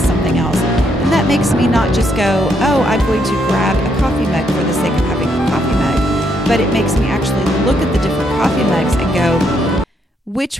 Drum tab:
RD |x-x-x-x---------|x-x-x-x-x-x-x-x-|x-x-x-x-x-x-x-x-|x-x-x-x-x-x-x-x-|
SD |----o---oo------|----o-------o---|----o-------o---|----o-------o---|
T1 |-----------o----|----------------|----------------|----------------|
T2 |------------o---|----------------|----------------|----------------|
FT |--------------oo|----------------|----------------|----------------|
BD |o-----o---------|o-------o-----o-|o-------o-----o-|o-------o-----o-|

RD |x-x-x-x-x-x-x---|
SD |----o-------o---|
T1 |--------------o-|
T2 |----------------|
FT |----------------|
BD |o-------o------o|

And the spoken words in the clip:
something else, then that makes me not just go, "Oh, I'm going to grab a coffee mug for the sake of having a coffee mug," but it makes me actually look at the different coffee mugs and go, which